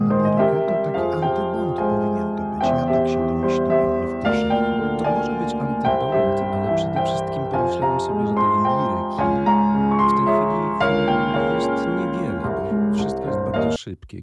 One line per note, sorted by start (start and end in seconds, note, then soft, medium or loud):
0.00 0.41 G#2 medium
0.00 0.10 D#3 medium
0.00 0.35 C4 medium
0.00 0.34 G#4 medium
0.10 0.38 D#3 medium
0.10 0.23 C5 medium
0.25 0.38 D#5 medium
0.37 0.94 C3 medium
0.37 0.92 G4 medium
0.37 0.92 A#4 medium
0.37 0.66 E5 medium
0.37 0.66 G5 medium
0.68 0.95 G3 medium
0.68 0.94 E5 medium
0.94 2.58 F2 medium
0.94 1.76 G#4 medium
0.94 1.22 C5 soft
0.94 1.21 F5 medium
1.22 2.32 C3 soft
1.22 1.79 C5 soft
1.22 1.75 G5 medium
1.53 2.59 F3 soft
1.78 2.60 G#3 soft
1.78 2.58 C5 medium
1.78 2.58 F5 medium
1.78 2.64 G#5 medium
2.61 4.20 E2 medium
2.61 2.88 C5 medium
2.61 2.86 E5 medium
2.61 2.89 G5 medium
2.88 3.94 C3 soft
2.88 3.66 G4 soft
2.88 3.41 C5 soft
2.88 3.44 E5 medium
3.17 4.21 E3 soft
3.43 4.22 G3 soft
3.43 3.70 C5 medium
3.70 4.21 G4 medium
3.70 4.21 C5 medium
3.70 4.25 E5 medium
4.24 5.82 D2 medium
4.24 4.50 A#4 medium
4.24 4.50 D5 medium
4.24 4.52 F5 medium
4.50 5.55 A#2 soft
4.50 5.28 A#4 medium
4.50 5.04 D5 soft
4.50 5.06 G5 medium
4.79 5.83 D3 soft
5.04 5.83 A#3 soft
5.04 5.82 D5 medium
5.04 5.88 G#5 medium
5.85 7.49 C2 medium
5.85 6.12 C5 medium
5.85 6.11 E5 medium
5.85 6.13 G5 medium
6.12 7.22 G2 soft
6.12 6.93 G4 medium
6.12 6.93 C5 medium
6.12 6.65 E5 medium
6.41 7.50 C3 soft
6.67 7.51 E3 soft
6.67 6.96 E5 medium
6.96 7.50 C5 soft
6.96 7.50 E5 medium
6.96 7.49 G5 medium
7.54 9.15 F2 medium
7.54 8.34 C5 medium
7.54 7.81 F5 medium
7.54 7.82 G#5 medium
7.82 8.88 C3 soft
7.82 8.61 F5 soft
7.82 8.39 A#5 medium
8.10 9.16 G#3 soft
8.37 9.16 C4 medium
8.37 8.62 C6 medium
8.65 9.16 C5 soft
8.65 9.21 G5 medium
9.18 10.76 C#2 medium
9.18 9.46 C#5 medium
9.18 9.46 F5 medium
9.18 9.46 G#5 medium
9.46 10.50 G#2 soft
9.46 10.23 C#5 medium
9.46 10.23 F5 medium
9.46 9.90 A#5 medium
9.74 10.78 C#3 medium
9.91 9.99 C#6 medium
9.99 10.78 F3 medium
9.99 10.27 C6 medium
10.26 10.77 G#4 medium
10.26 10.77 C#5 medium
10.26 10.77 E5 medium
10.80 12.39 C#2 medium
10.80 11.34 A#4 medium
10.80 11.34 C#5 medium
10.80 11.08 F5 loud
11.08 12.13 A#2 soft
11.08 11.35 G5 medium
11.34 12.40 C#3 medium
11.34 13.52 A#4 medium
11.34 13.52 C#5 medium
11.34 13.51 F5 medium
11.63 12.41 C#4 medium
12.44 12.97 C2 medium
12.71 12.98 G#2 soft
12.99 13.54 C2 medium
13.27 13.55 G2 soft
13.27 13.54 C5 medium
13.54 13.76 D#2 medium
13.54 13.76 A#4 medium
13.54 13.76 C#5 medium
13.54 13.76 D#5 medium
13.54 13.76 F5 medium